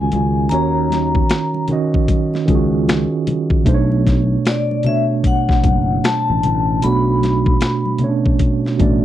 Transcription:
0.00 0.11 C#2 medium
0.00 0.50 D#3 medium
0.00 0.52 C#4 medium
0.00 0.53 F#4 medium
0.00 3.68 A#4 medium
0.00 0.53 G#5 medium
0.12 0.47 C#2 medium
0.12 closed hi-hat medium
0.12 high conga medium
0.12 low conga medium
0.49 1.21 D#2 loud
0.49 1.55 D#3 medium
0.49 1.56 C#4 medium
0.49 1.56 F#4 medium
0.49 1.64 A#5 medium
0.49 closed hi-hat medium
0.55 1.57 C#5 loud
0.90 snare soft
0.90 closed hi-hat medium
0.90 high conga medium
1.15 kick medium
1.29 finger snap medium
1.29 snare loud
1.29 closed hi-hat medium
1.29 muted conga soft
1.54 muted conga soft
1.68 2.39 D#3 medium
1.68 2.39 C#4 medium
1.68 2.40 F#4 medium
1.68 closed hi-hat medium
1.68 low conga medium
1.73 2.41 D#5 medium
1.94 kick medium
2.08 kick medium
2.08 closed hi-hat medium
2.08 muted conga soft
2.08 high conga medium
2.34 snare soft
2.34 muted conga soft
2.46 3.05 C#2 medium
2.46 3.51 D#3 medium
2.46 3.52 C#4 medium
2.46 2.56 F4 medium
2.46 kick medium
2.46 closed hi-hat medium
2.46 high conga medium
2.50 3.53 G#4 loud
2.55 3.56 F#4 medium
2.88 finger snap medium
2.88 snare loud
2.88 closed hi-hat medium
2.88 high conga medium
3.27 closed hi-hat medium
3.27 high conga medium
3.27 low conga medium
3.50 kick loud
3.64 4.36 B1 loud
3.64 4.69 B2 loud
3.64 4.70 A3 loud
3.64 4.71 D4 loud
3.64 kick loud
3.64 closed hi-hat medium
3.68 3.75 C5 medium
3.68 muted conga soft
3.74 4.75 C#5 loud
3.92 muted conga soft
4.06 kick medium
4.06 snare soft
4.06 closed hi-hat medium
4.06 high conga medium
4.46 4.87 D5 medium
4.46 finger snap medium
4.46 snare loud
4.46 closed hi-hat medium
4.71 muted conga soft
4.83 6.22 B2 medium
4.83 6.22 A3 medium
4.83 6.23 D4 medium
4.83 5.04 E5 medium
4.83 closed hi-hat medium
4.83 low conga medium
4.88 6.24 C#5 medium
5.24 6.00 F#5 medium
5.24 kick medium
5.24 closed hi-hat medium
5.24 high conga medium
5.49 kick medium
5.49 snare soft
5.64 5.99 F#1 medium
5.64 kick medium
5.64 closed hi-hat medium
5.64 high conga medium
6.04 6.79 A5 loud
6.04 finger snap medium
6.04 snare loud
6.04 closed hi-hat medium
6.04 muted conga soft
6.04 high conga medium
6.28 6.42 A1 medium
6.28 muted conga soft
6.43 6.79 A1 loud
6.43 closed hi-hat medium
6.43 high conga medium
6.43 low conga medium
6.82 7.53 B1 loud
6.82 7.87 B2 medium
6.82 7.87 A3 medium
6.82 7.88 D4 medium
6.82 7.97 B5 loud
6.82 closed hi-hat medium
6.82 muted conga soft
6.86 7.89 F#4 loud
7.21 snare soft
7.21 closed hi-hat medium
7.21 high conga medium
7.46 kick medium
7.61 finger snap medium
7.61 snare loud
7.61 closed hi-hat medium
7.86 high conga medium
7.98 8.70 B2 medium
7.98 8.71 A3 medium
7.98 closed hi-hat medium
7.98 low conga medium
8.03 8.10 C#4 medium
8.03 8.72 C#5 medium
8.09 8.74 D4 medium
8.26 kick medium
8.39 kick medium
8.39 closed hi-hat medium
8.39 high conga medium
8.65 snare soft
8.65 muted conga soft
8.78 9.04 A1 medium
8.78 9.04 B2 medium
8.78 9.04 A3 medium
8.78 9.04 D4 medium
8.78 kick medium
8.78 closed hi-hat medium
8.78 high conga medium
8.82 9.04 D5 medium

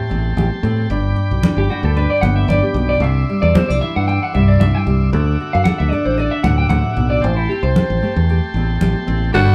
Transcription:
0.00 0.12 A2 medium
0.00 0.88 A3 medium
0.00 0.38 G4 medium
0.00 2.98 G5 medium
0.00 0.89 A5 medium
0.00 0.89 C6 medium
0.09 0.34 A1 medium
0.09 0.89 E2 medium
0.09 0.64 C4 medium
0.09 muted conga soft
0.37 0.49 A1 medium
0.37 0.90 G4 medium
0.37 high conga medium
0.63 0.86 A2 medium
0.63 0.89 C4 medium
0.63 muted conga soft
0.90 1.13 G1 loud
0.90 2.99 G2 medium
0.90 1.44 D4 medium
0.90 3.00 B5 medium
0.90 3.00 D6 medium
0.90 muted conga soft
1.16 muted nylon-string guitar stroke medium
1.31 1.42 B1 medium
1.43 1.71 D4 medium
1.43 high conga medium
1.57 1.68 G1 medium
1.57 1.70 G4 medium
1.70 2.21 D3 medium
1.70 1.96 D4 medium
1.70 1.84 F#4 medium
1.83 2.06 D2 medium
1.83 1.96 A4 medium
1.97 2.50 D4 medium
1.97 2.10 B4 medium
1.97 muted conga soft
2.10 2.21 D5 medium
2.21 2.45 G1 medium
2.21 2.99 D3 medium
2.21 2.75 B3 medium
2.21 2.35 F#5 loud
2.21 muted conga soft
2.21 high conga medium
2.36 2.48 E5 medium
2.48 2.61 G1 loud
2.48 3.03 D4 medium
2.48 2.63 D5 medium
2.48 high conga medium
2.63 2.75 G4 medium
2.74 2.97 B1 loud
2.74 2.99 B3 medium
2.74 muted conga soft
2.89 3.02 D5 medium
3.00 3.23 C2 loud
3.00 3.82 C3 medium
3.00 3.57 D4 medium
3.00 5.10 E5 medium
3.00 3.42 E5 loud
3.00 5.11 C6 medium
3.00 5.11 D6 medium
3.00 muted conga soft
3.29 4.34 G3 medium
3.42 3.53 E2 loud
3.42 3.54 D5 medium
3.55 3.70 B3 medium
3.55 3.68 C5 medium
3.55 high conga medium
3.68 3.80 C2 medium
3.68 4.07 D4 soft
3.68 3.81 D5 medium
3.81 5.12 E3 medium
3.81 5.13 E4 medium
3.81 3.95 E5 medium
3.96 4.18 G2 medium
3.96 4.07 F#5 medium
4.08 4.59 D4 medium
4.08 4.21 G5 loud
4.08 muted conga soft
4.23 4.34 F#5 loud
4.34 4.57 C2 medium
4.34 5.10 G2 medium
4.34 4.86 G3 medium
4.34 4.48 E5 loud
4.34 muted conga soft
4.48 4.60 D5 medium
4.60 4.73 C2 medium
4.60 5.10 D4 medium
4.60 4.75 E5 loud
4.60 high conga medium
4.75 4.82 G5 loud
4.87 5.09 C2 loud
4.87 5.13 G3 medium
4.87 muted conga soft
5.13 5.35 D2 loud
5.13 7.24 D3 medium
5.13 5.68 A4 medium
5.13 7.22 E5 medium
5.13 7.22 F#5 medium
5.13 7.22 D6 medium
5.13 muted conga soft
5.41 6.45 F#4 medium
5.53 5.65 F#2 medium
5.53 5.64 F5 medium
5.64 5.92 A4 medium
5.64 5.78 F#5 loud
5.64 high conga medium
5.78 5.90 D2 medium
5.78 5.91 E5 medium
5.91 7.21 D4 medium
5.91 6.19 A4 medium
5.91 6.05 D5 medium
6.05 6.28 A1 medium
6.05 6.18 C5 medium
6.18 7.22 A4 medium
6.18 6.32 D5 medium
6.18 muted conga soft
6.31 6.43 E5 loud
6.44 6.67 D2 loud
6.44 7.21 A2 medium
6.44 7.22 F#4 medium
6.44 6.58 F#5 loud
6.44 muted conga soft
6.44 high conga medium
6.58 6.69 G5 loud
6.69 6.82 D2 loud
6.69 6.97 C3 medium
6.69 7.08 F#5 medium
6.69 high conga medium
6.96 7.19 B1 loud
6.96 7.23 B2 medium
6.96 muted conga soft
7.10 7.23 D5 medium
7.21 7.46 A1 loud
7.21 7.36 C5 loud
7.21 9.31 G5 medium
7.21 9.32 A5 medium
7.21 9.31 C6 medium
7.21 muted nylon-string guitar stroke medium
7.21 muted conga soft
7.36 7.49 E4 medium
7.49 8.55 C4 medium
7.49 7.63 G4 medium
7.63 7.74 C2 medium
7.63 8.13 C5 medium
7.76 8.02 G4 medium
7.76 high conga medium
7.90 8.01 A1 medium
8.02 9.31 A3 medium
8.02 8.29 G4 medium
8.16 8.39 E2 medium
8.30 8.81 G4 medium
8.30 muted conga soft
8.54 8.77 A1 medium
8.54 9.34 E2 medium
8.54 9.06 C4 medium
8.81 8.94 A1 medium
8.81 9.32 G4 medium
8.81 high conga medium
9.07 9.30 A1 loud
9.07 9.31 C4 medium
9.07 muted conga soft
9.32 9.46 G1 loud
9.32 9.54 G2 medium
9.32 9.54 D4 medium
9.32 9.54 F#4 medium
9.32 9.54 A4 loud
9.32 9.54 G5 medium
9.32 9.54 B5 medium
9.32 9.54 D6 medium
9.32 muted conga soft

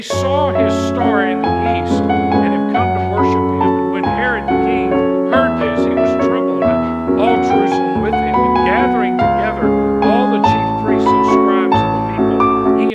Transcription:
0.10 0.56 F#2 soft
0.10 0.56 C#5 medium
0.55 0.98 A3 soft
0.55 0.98 C#4 soft
0.55 0.98 A4 soft
0.55 1.01 E5 soft
1.01 1.42 A3 soft
1.01 1.42 C#4 soft
1.01 1.43 A4 soft
1.01 1.45 F#5 soft
1.44 1.88 F2 soft
1.44 1.66 G#5 medium
1.66 2.10 F5 soft
1.90 2.29 G#3 soft
1.90 2.29 C#4 soft
1.90 2.30 B4 soft
2.09 2.32 F#5 soft
2.32 2.72 G#3 soft
2.32 2.72 C#4 soft
2.32 2.72 B4 soft
2.32 2.75 G#5 medium
2.74 3.18 F#2 soft
2.74 3.18 F#5 medium
3.17 3.59 F#3 soft
3.17 3.59 C#4 soft
3.17 3.59 A4 soft
3.17 3.62 B5 medium
3.61 4.02 F#3 soft
3.61 4.02 C#4 soft
3.61 4.03 A4 soft
3.61 4.05 A5 soft
4.03 4.48 C#2 soft
4.03 4.48 G#5 medium
4.48 4.90 F#3 soft
4.48 4.90 C#4 soft
4.48 4.90 A4 soft
4.48 4.93 F#5 medium
4.91 5.31 F#3 soft
4.91 5.31 C#4 soft
4.91 5.32 A4 soft
4.91 5.34 C#5 medium
5.32 5.75 E2 soft
5.32 5.61 E5 medium
5.61 5.98 D5 soft
5.77 6.17 F#3 soft
5.77 6.17 C#4 soft
5.77 6.17 A#4 soft
5.97 6.20 E5 medium
6.19 6.60 F#3 soft
6.19 6.61 C#4 soft
6.19 6.61 A#4 soft
6.19 6.63 C#5 soft
6.62 7.06 E2 soft
6.62 7.28 E5 medium
7.07 7.48 F#3 soft
7.07 7.48 C#4 soft
7.07 7.48 A#4 soft
7.27 7.50 F#5 medium
7.50 7.90 F#3 soft
7.50 7.91 C#4 soft
7.50 7.91 A#4 soft
7.50 7.73 G5 medium
7.72 8.14 G#5 medium
7.95 8.35 D2 soft
8.13 8.34 F#5 medium
8.34 8.75 F#3 soft
8.34 8.75 B3 soft
8.34 8.75 B4 soft
8.34 8.56 B5 medium
8.56 8.78 G#5 medium
8.77 9.16 F#3 soft
8.77 9.16 B3 soft
8.77 9.17 B4 soft
8.77 9.19 F#5 soft
9.19 9.60 C#2 soft
9.19 10.03 F5 medium
9.62 10.00 G#3 soft
9.62 10.00 C#4 soft
9.62 10.00 G#4 soft
10.02 10.41 G#3 soft
10.02 10.42 C#4 soft
10.02 10.42 G#4 soft
10.02 10.44 G#5 medium
10.44 10.85 A1 soft
10.44 11.07 A5 medium
10.87 11.26 A3 soft
10.87 11.26 C#4 soft
10.87 11.26 F#4 soft
11.06 11.29 B5 medium
11.28 11.69 A3 soft
11.28 11.70 C#4 soft
11.28 11.70 F#4 soft
11.28 11.73 C#6 medium
11.72 12.17 A1 soft
11.72 12.41 A5 medium
12.18 12.61 A3 soft
12.18 12.61 C#4 soft
12.18 12.61 F#4 soft
12.40 12.90 D6 medium
12.65 12.90 A3 soft
12.65 12.90 C#4 soft
12.65 12.90 F#4 soft

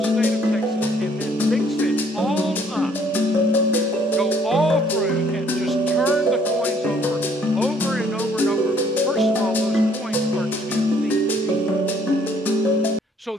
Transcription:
0.00 0.23 A3 medium
0.00 0.43 B4 medium
0.00 0.43 E5 medium
0.00 maracas medium
0.04 0.43 A3 medium
0.04 0.62 A4 medium
0.24 0.82 C#5 medium
0.24 maracas medium
0.43 0.82 A3 medium
0.43 0.82 E4 medium
0.63 1.21 B4 medium
0.63 1.01 F#5 medium
0.82 1.21 D3 medium
0.82 1.20 A4 medium
0.82 maracas medium
1.01 1.40 D3 medium
1.01 1.60 F#4 medium
1.21 1.58 D4 medium
1.21 1.79 A4 medium
1.21 maracas medium
1.40 1.79 A3 medium
1.40 1.98 E4 medium
1.40 maracas medium
1.60 1.98 D4 medium
1.60 2.18 G4 medium
1.79 1.98 D4 medium
1.79 2.37 F#4 medium
1.79 maracas medium
1.98 maracas medium
2.18 2.57 F#3 medium
2.18 2.76 G3 medium
2.18 2.76 C#5 medium
2.37 2.76 F#3 medium
2.37 2.96 F#4 medium
2.37 maracas medium
2.56 3.15 A4 medium
2.56 maracas medium
2.76 3.15 F#3 medium
2.76 3.15 C#4 medium
2.95 3.35 D5 medium
2.95 maracas medium
3.15 3.54 A3 medium
3.15 3.54 F#4 medium
3.15 maracas medium
3.35 3.73 A3 medium
3.35 3.53 C#5 medium
3.54 4.12 C#5 medium
3.54 4.13 C#5 medium
3.54 maracas medium
3.73 4.12 E4 medium
3.73 4.32 B4 medium
3.73 maracas medium
3.93 4.32 A4 medium
3.93 4.51 D5 medium
4.12 4.32 A4 medium
4.12 4.71 D5 medium
4.12 maracas medium
4.31 4.90 G4 medium
4.31 maracas medium
4.51 4.90 E3 medium
4.51 5.09 E4 medium
4.51 5.10 B4 medium
4.70 5.09 E3 medium
4.70 5.28 C#5 medium
4.90 5.49 G4 medium
4.90 maracas medium
5.09 5.49 E3 medium
5.09 5.47 B3 medium
5.29 5.68 G4 medium
5.48 5.87 B3 medium
5.48 5.87 F#4 medium
5.48 maracas medium
5.68 6.07 B3 medium
5.68 5.86 D5 medium
5.87 6.45 D5 medium
5.87 6.46 D5 medium
5.87 maracas medium
6.06 6.46 F#4 medium
6.06 6.65 C#5 medium
6.06 maracas medium
6.26 6.65 B4 medium
6.26 6.84 E5 medium
6.46 6.65 B4 medium
6.46 7.04 E5 medium
6.46 maracas medium
6.65 7.23 F#4 medium
6.65 maracas medium
6.84 7.23 D3 medium
6.84 7.42 D4 medium
6.84 7.42 A4 medium
7.03 7.42 D3 medium
7.03 7.62 B4 medium
7.03 maracas medium
7.22 7.81 F#4 medium
7.22 maracas medium
7.43 7.81 D3 medium
7.43 7.81 A3 medium
7.62 8.00 F#4 medium
7.62 maracas medium
7.80 8.19 F#3 medium
7.80 8.20 E4 medium
7.80 maracas medium
8.00 8.39 F#3 medium
8.00 8.19 A4 medium
8.19 8.78 A4 medium
8.19 maracas medium
8.38 8.77 C#4 medium
8.38 8.97 G4 medium
8.38 maracas medium
8.58 8.97 F#4 medium
8.58 9.16 B4 medium
8.77 8.97 F#4 medium
8.77 9.36 B4 medium
8.77 maracas medium
8.97 9.55 C#5 medium
8.97 maracas medium
9.16 9.56 A3 medium
9.16 9.74 A4 medium
9.16 9.75 E5 medium
9.35 9.74 A3 medium
9.35 9.94 F#5 medium
9.35 maracas medium
9.55 10.14 C#5 medium
9.55 maracas medium
9.74 10.14 A3 medium
9.74 10.13 E4 medium
9.94 maracas medium
10.13 10.52 D3 medium
10.13 10.53 B4 medium
10.13 maracas medium
10.33 10.72 D3 medium
10.33 10.51 F#4 medium
10.52 11.10 F#4 medium
10.52 maracas medium
10.71 11.10 A3 medium
10.71 11.30 E4 medium
10.71 maracas medium
10.91 11.30 D4 medium
11.10 11.30 D4 medium
11.10 11.69 G4 medium
11.10 maracas medium
11.29 11.87 A4 medium
11.29 maracas medium
11.48 11.88 F#3 medium
11.48 12.07 F#4 medium
11.48 12.07 C#5 medium
11.68 12.07 F#3 medium
11.68 12.26 D5 medium
11.88 12.46 A4 medium
11.88 maracas medium
12.07 12.46 F#3 medium
12.07 12.46 C#4 medium
12.26 12.65 A4 medium
12.26 maracas soft
12.46 12.84 A3 medium
12.46 12.85 G4 medium
12.46 maracas medium
12.65 12.99 A3 medium
12.65 12.99 C#5 medium
12.84 12.99 E5 medium
12.84 maracas soft

